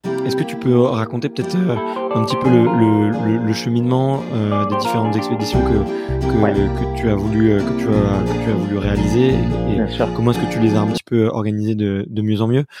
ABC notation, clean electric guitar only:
X:1
M:4/4
L:1/16
Q:"Swing 16ths" 1/4=87
K:Cmix
V:1 name="Clean electric guitar"
z8 z2 [EA] [Gc] [Ad] [Gc] [D_A] [FB]- | [FB]4- [FB] z4 z [_Ad] [Gc] [FB] [DA] [DG] [DA]- | [D_A] z12 z3 | z16 |]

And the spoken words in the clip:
est-ce que tu peux raconter peut-être euh, un petit peu le, le, le, cheminement euh, des différentes expéditions que que, que tu as voulu euh, que tu as que tu as voulu réaliser et, comment est-ce que tu les as un petit peu organisées de, de mieux en mieux?